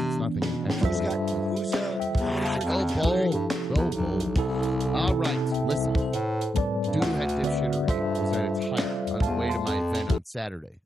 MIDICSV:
0, 0, Header, 1, 4, 480
1, 0, Start_track
1, 0, Tempo, 882353
1, 452, Time_signature, 4, 2, 24, 8
1, 5538, End_track
2, 0, Start_track
2, 0, Title_t, "Tine electric piano"
2, 0, Program_c, 0, 4
2, 0, Note_on_c, 0, 52, 53
2, 0, Note_on_c, 0, 59, 43
2, 0, Note_on_c, 0, 62, 55
2, 77, Control_c, 0, 64, 127
2, 431, Note_off_c, 0, 52, 0
2, 432, Note_off_c, 0, 59, 0
2, 435, Note_off_c, 0, 62, 0
2, 440, Note_on_c, 0, 55, 101
2, 445, Note_on_c, 0, 65, 84
2, 453, Note_on_c, 0, 69, 81
2, 456, Note_on_c, 0, 72, 95
2, 458, Control_c, 0, 64, 0
2, 463, Note_on_c, 0, 76, 115
2, 553, Control_c, 0, 64, 127
2, 933, Note_off_c, 0, 76, 0
2, 934, Note_off_c, 0, 72, 0
2, 939, Note_on_c, 0, 76, 68
2, 943, Note_on_c, 0, 72, 53
2, 1051, Note_off_c, 0, 55, 0
2, 1054, Note_off_c, 0, 65, 0
2, 1057, Note_off_c, 0, 69, 0
2, 1079, Note_off_c, 0, 76, 0
2, 1081, Note_off_c, 0, 72, 0
2, 1086, Note_on_c, 0, 79, 64
2, 1089, Note_on_c, 0, 76, 59
2, 1312, Note_off_c, 0, 79, 0
2, 1314, Note_off_c, 0, 76, 0
2, 1324, Note_on_c, 0, 81, 65
2, 1331, Note_on_c, 0, 77, 60
2, 1419, Control_c, 0, 64, 0
2, 1530, Control_c, 0, 64, 127
2, 1551, Note_off_c, 0, 81, 0
2, 1555, Note_off_c, 0, 77, 0
2, 1644, Note_on_c, 0, 53, 71
2, 1650, Note_on_c, 0, 64, 69
2, 1658, Note_on_c, 0, 67, 68
2, 1665, Note_on_c, 0, 69, 87
2, 2253, Note_off_c, 0, 53, 0
2, 2256, Note_off_c, 0, 64, 0
2, 2260, Note_off_c, 0, 67, 0
2, 2264, Note_off_c, 0, 69, 0
2, 2369, Note_on_c, 0, 48, 107
2, 2375, Note_on_c, 0, 60, 99
2, 2379, Control_c, 0, 64, 0
2, 2383, Note_on_c, 0, 64, 98
2, 2389, Note_on_c, 0, 69, 115
2, 2488, Control_c, 0, 64, 127
2, 2673, Note_off_c, 0, 48, 0
2, 2676, Note_off_c, 0, 60, 0
2, 2680, Note_off_c, 0, 64, 0
2, 2683, Note_off_c, 0, 69, 0
2, 2754, Note_on_c, 0, 48, 80
2, 2761, Note_on_c, 0, 60, 73
2, 2767, Note_on_c, 0, 64, 74
2, 2778, Note_on_c, 0, 69, 84
2, 2856, Note_on_c, 0, 81, 63
2, 2860, Note_off_c, 0, 69, 0
2, 2997, Note_off_c, 0, 81, 0
2, 3001, Note_on_c, 0, 79, 63
2, 3003, Note_on_c, 0, 76, 61
2, 3035, Note_off_c, 0, 48, 0
2, 3039, Note_off_c, 0, 60, 0
2, 3042, Note_off_c, 0, 64, 0
2, 3087, Note_off_c, 0, 79, 0
2, 3088, Note_off_c, 0, 76, 0
2, 3095, Note_on_c, 0, 76, 70
2, 3099, Note_on_c, 0, 72, 55
2, 3236, Note_off_c, 0, 72, 0
2, 3237, Note_off_c, 0, 76, 0
2, 3243, Note_on_c, 0, 72, 65
2, 3244, Note_on_c, 0, 69, 59
2, 3339, Control_c, 0, 64, 0
2, 3449, Control_c, 0, 64, 127
2, 3471, Note_off_c, 0, 69, 0
2, 3471, Note_off_c, 0, 72, 0
2, 3556, Note_on_c, 0, 45, 80
2, 3561, Note_on_c, 0, 55, 74
2, 3566, Note_on_c, 0, 60, 64
2, 3569, Note_on_c, 0, 81, 61
2, 3572, Note_on_c, 0, 71, 67
2, 3578, Note_on_c, 0, 74, 82
2, 3793, Note_off_c, 0, 81, 0
2, 3804, Note_off_c, 0, 45, 0
2, 3807, Note_off_c, 0, 55, 0
2, 3809, Note_off_c, 0, 60, 0
2, 3809, Note_on_c, 0, 78, 67
2, 3812, Note_off_c, 0, 71, 0
2, 3815, Note_off_c, 0, 74, 0
2, 3819, Control_c, 0, 64, 0
2, 3910, Control_c, 0, 64, 127
2, 4034, Note_off_c, 0, 78, 0
2, 4038, Note_on_c, 0, 50, 85
2, 4044, Note_on_c, 0, 60, 76
2, 4049, Note_on_c, 0, 66, 74
2, 4051, Note_on_c, 0, 74, 73
2, 4056, Note_on_c, 0, 71, 70
2, 4063, Note_on_c, 0, 76, 85
2, 4250, Note_off_c, 0, 50, 0
2, 4253, Note_off_c, 0, 60, 0
2, 4256, Note_off_c, 0, 66, 0
2, 4259, Note_off_c, 0, 71, 0
2, 4263, Note_off_c, 0, 76, 0
2, 4275, Note_off_c, 0, 74, 0
2, 4280, Note_on_c, 0, 55, 102
2, 4287, Note_on_c, 0, 65, 98
2, 4288, Note_on_c, 0, 69, 92
2, 4293, Note_on_c, 0, 72, 104
2, 4300, Control_c, 0, 64, 0
2, 4300, Note_on_c, 0, 76, 104
2, 4383, Control_c, 0, 64, 127
2, 4776, Note_off_c, 0, 76, 0
2, 4778, Note_on_c, 0, 77, 68
2, 4780, Note_on_c, 0, 74, 56
2, 4891, Note_off_c, 0, 55, 0
2, 4894, Note_off_c, 0, 65, 0
2, 4895, Note_off_c, 0, 69, 0
2, 4897, Note_off_c, 0, 72, 0
2, 5003, Note_off_c, 0, 77, 0
2, 5004, Note_off_c, 0, 74, 0
2, 5016, Note_on_c, 0, 81, 72
2, 5018, Note_on_c, 0, 77, 57
2, 5157, Note_off_c, 0, 81, 0
2, 5158, Note_off_c, 0, 77, 0
2, 5164, Note_on_c, 0, 84, 70
2, 5165, Note_on_c, 0, 81, 53
2, 5259, Control_c, 0, 64, 0
2, 5350, Control_c, 0, 64, 127
2, 5392, Note_off_c, 0, 81, 0
2, 5392, Note_off_c, 0, 84, 0
2, 5484, Note_on_c, 0, 53, 67
2, 5491, Note_on_c, 0, 64, 68
2, 5499, Note_on_c, 0, 67, 65
2, 5505, Note_on_c, 0, 69, 91
2, 5538, Note_off_c, 0, 53, 0
2, 5538, Note_off_c, 0, 64, 0
2, 5538, Note_off_c, 0, 67, 0
2, 5538, Note_off_c, 0, 69, 0
2, 5538, End_track
3, 0, Start_track
3, 0, Title_t, "Bass clarinet"
3, 0, Program_c, 1, 71
3, 0, Note_on_c, 1, 48, 107
3, 107, Note_off_c, 1, 48, 0
3, 217, Note_on_c, 1, 47, 73
3, 346, Note_off_c, 1, 47, 0
3, 366, Note_on_c, 1, 45, 73
3, 443, Note_off_c, 1, 45, 0
3, 456, Note_on_c, 1, 43, 78
3, 873, Note_off_c, 1, 43, 0
3, 1091, Note_on_c, 1, 40, 42
3, 1125, Note_off_c, 1, 40, 0
3, 1172, Note_on_c, 1, 40, 87
3, 1382, Note_off_c, 1, 40, 0
3, 1416, Note_on_c, 1, 41, 92
3, 1624, Note_off_c, 1, 41, 0
3, 1659, Note_on_c, 1, 43, 44
3, 1718, Note_off_c, 1, 43, 0
3, 1806, Note_on_c, 1, 43, 85
3, 1883, Note_off_c, 1, 43, 0
3, 2044, Note_on_c, 1, 40, 88
3, 2121, Note_off_c, 1, 40, 0
3, 2138, Note_on_c, 1, 35, 83
3, 2345, Note_off_c, 1, 35, 0
3, 2372, Note_on_c, 1, 36, 96
3, 2791, Note_off_c, 1, 36, 0
3, 3007, Note_on_c, 1, 36, 46
3, 3042, Note_off_c, 1, 36, 0
3, 3097, Note_on_c, 1, 36, 78
3, 3305, Note_off_c, 1, 36, 0
3, 3337, Note_on_c, 1, 45, 94
3, 3544, Note_off_c, 1, 45, 0
3, 3573, Note_on_c, 1, 43, 49
3, 3633, Note_off_c, 1, 43, 0
3, 3727, Note_on_c, 1, 43, 77
3, 3803, Note_off_c, 1, 43, 0
3, 3817, Note_on_c, 1, 38, 108
3, 4234, Note_off_c, 1, 38, 0
3, 4291, Note_on_c, 1, 43, 92
3, 4710, Note_off_c, 1, 43, 0
3, 4929, Note_on_c, 1, 40, 49
3, 4963, Note_off_c, 1, 40, 0
3, 5008, Note_on_c, 1, 40, 79
3, 5220, Note_off_c, 1, 40, 0
3, 5253, Note_on_c, 1, 41, 97
3, 5462, Note_off_c, 1, 41, 0
3, 5497, Note_on_c, 1, 43, 45
3, 5538, Note_off_c, 1, 43, 0
3, 5538, End_track
4, 0, Start_track
4, 0, Title_t, "Drums"
4, 228, Note_on_c, 9, 38, 84
4, 282, Note_off_c, 9, 38, 0
4, 379, Note_on_c, 9, 38, 84
4, 433, Note_off_c, 9, 38, 0
4, 452, Note_on_c, 9, 36, 97
4, 457, Note_on_c, 9, 42, 74
4, 506, Note_off_c, 9, 36, 0
4, 511, Note_off_c, 9, 42, 0
4, 600, Note_on_c, 9, 42, 49
4, 655, Note_off_c, 9, 42, 0
4, 694, Note_on_c, 9, 42, 54
4, 749, Note_off_c, 9, 42, 0
4, 851, Note_on_c, 9, 42, 42
4, 905, Note_off_c, 9, 42, 0
4, 937, Note_on_c, 9, 42, 68
4, 945, Note_on_c, 9, 38, 107
4, 948, Note_on_c, 9, 39, 92
4, 991, Note_off_c, 9, 42, 0
4, 999, Note_off_c, 9, 38, 0
4, 1002, Note_off_c, 9, 39, 0
4, 1096, Note_on_c, 9, 42, 42
4, 1151, Note_off_c, 9, 42, 0
4, 1168, Note_on_c, 9, 36, 67
4, 1183, Note_on_c, 9, 42, 55
4, 1223, Note_off_c, 9, 36, 0
4, 1237, Note_off_c, 9, 42, 0
4, 1335, Note_on_c, 9, 42, 47
4, 1390, Note_off_c, 9, 42, 0
4, 1419, Note_on_c, 9, 42, 68
4, 1473, Note_off_c, 9, 42, 0
4, 1570, Note_on_c, 9, 42, 52
4, 1576, Note_on_c, 9, 38, 33
4, 1625, Note_off_c, 9, 42, 0
4, 1630, Note_off_c, 9, 38, 0
4, 1650, Note_on_c, 9, 42, 66
4, 1655, Note_on_c, 9, 36, 84
4, 1704, Note_off_c, 9, 42, 0
4, 1709, Note_off_c, 9, 36, 0
4, 1805, Note_on_c, 9, 42, 43
4, 1860, Note_off_c, 9, 42, 0
4, 1906, Note_on_c, 9, 38, 112
4, 1908, Note_on_c, 9, 42, 87
4, 1909, Note_on_c, 9, 39, 88
4, 1961, Note_off_c, 9, 38, 0
4, 1962, Note_off_c, 9, 42, 0
4, 1964, Note_off_c, 9, 39, 0
4, 2044, Note_on_c, 9, 36, 86
4, 2050, Note_on_c, 9, 42, 47
4, 2098, Note_off_c, 9, 36, 0
4, 2104, Note_off_c, 9, 42, 0
4, 2132, Note_on_c, 9, 42, 65
4, 2186, Note_off_c, 9, 42, 0
4, 2286, Note_on_c, 9, 42, 49
4, 2340, Note_off_c, 9, 42, 0
4, 2370, Note_on_c, 9, 36, 96
4, 2373, Note_on_c, 9, 42, 83
4, 2424, Note_off_c, 9, 36, 0
4, 2427, Note_off_c, 9, 42, 0
4, 2518, Note_on_c, 9, 42, 46
4, 2573, Note_off_c, 9, 42, 0
4, 2614, Note_on_c, 9, 42, 57
4, 2668, Note_off_c, 9, 42, 0
4, 2762, Note_on_c, 9, 36, 86
4, 2768, Note_on_c, 9, 42, 36
4, 2817, Note_off_c, 9, 36, 0
4, 2823, Note_off_c, 9, 42, 0
4, 2852, Note_on_c, 9, 42, 70
4, 2860, Note_on_c, 9, 38, 116
4, 2863, Note_on_c, 9, 39, 90
4, 2906, Note_off_c, 9, 42, 0
4, 2914, Note_off_c, 9, 38, 0
4, 2917, Note_off_c, 9, 39, 0
4, 3015, Note_on_c, 9, 42, 41
4, 3070, Note_off_c, 9, 42, 0
4, 3102, Note_on_c, 9, 42, 53
4, 3157, Note_off_c, 9, 42, 0
4, 3237, Note_on_c, 9, 36, 85
4, 3252, Note_on_c, 9, 42, 49
4, 3291, Note_off_c, 9, 36, 0
4, 3306, Note_off_c, 9, 42, 0
4, 3337, Note_on_c, 9, 42, 69
4, 3391, Note_off_c, 9, 42, 0
4, 3489, Note_on_c, 9, 42, 53
4, 3543, Note_off_c, 9, 42, 0
4, 3567, Note_on_c, 9, 42, 68
4, 3573, Note_on_c, 9, 36, 83
4, 3621, Note_off_c, 9, 42, 0
4, 3628, Note_off_c, 9, 36, 0
4, 3721, Note_on_c, 9, 42, 38
4, 3775, Note_off_c, 9, 42, 0
4, 3821, Note_on_c, 9, 38, 111
4, 3822, Note_on_c, 9, 42, 76
4, 3824, Note_on_c, 9, 39, 85
4, 3875, Note_off_c, 9, 38, 0
4, 3877, Note_off_c, 9, 42, 0
4, 3878, Note_off_c, 9, 39, 0
4, 3965, Note_on_c, 9, 42, 50
4, 4020, Note_off_c, 9, 42, 0
4, 4047, Note_on_c, 9, 42, 68
4, 4101, Note_off_c, 9, 42, 0
4, 4203, Note_on_c, 9, 42, 53
4, 4258, Note_off_c, 9, 42, 0
4, 4288, Note_on_c, 9, 36, 94
4, 4291, Note_on_c, 9, 42, 87
4, 4342, Note_off_c, 9, 36, 0
4, 4345, Note_off_c, 9, 42, 0
4, 4433, Note_on_c, 9, 42, 48
4, 4488, Note_off_c, 9, 42, 0
4, 4531, Note_on_c, 9, 42, 54
4, 4586, Note_off_c, 9, 42, 0
4, 4687, Note_on_c, 9, 42, 36
4, 4742, Note_off_c, 9, 42, 0
4, 4771, Note_on_c, 9, 42, 73
4, 4779, Note_on_c, 9, 38, 105
4, 4782, Note_on_c, 9, 39, 86
4, 4825, Note_off_c, 9, 42, 0
4, 4833, Note_off_c, 9, 38, 0
4, 4836, Note_off_c, 9, 39, 0
4, 4935, Note_on_c, 9, 42, 45
4, 4989, Note_off_c, 9, 42, 0
4, 5006, Note_on_c, 9, 36, 77
4, 5021, Note_on_c, 9, 42, 48
4, 5061, Note_off_c, 9, 36, 0
4, 5076, Note_off_c, 9, 42, 0
4, 5174, Note_on_c, 9, 42, 43
4, 5229, Note_off_c, 9, 42, 0
4, 5259, Note_on_c, 9, 42, 67
4, 5313, Note_off_c, 9, 42, 0
4, 5411, Note_on_c, 9, 42, 57
4, 5417, Note_on_c, 9, 38, 32
4, 5466, Note_off_c, 9, 42, 0
4, 5471, Note_off_c, 9, 38, 0
4, 5492, Note_on_c, 9, 42, 76
4, 5494, Note_on_c, 9, 36, 84
4, 5538, Note_off_c, 9, 36, 0
4, 5538, Note_off_c, 9, 42, 0
4, 5538, End_track
0, 0, End_of_file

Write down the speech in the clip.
It's nothing actually. Who's got? Who's uh? How many three Go hundred? you got, Larry? bowl. Go bowl. All right. Listen. Doodoo head dipshittery was at its height on the way to my event on Saturday.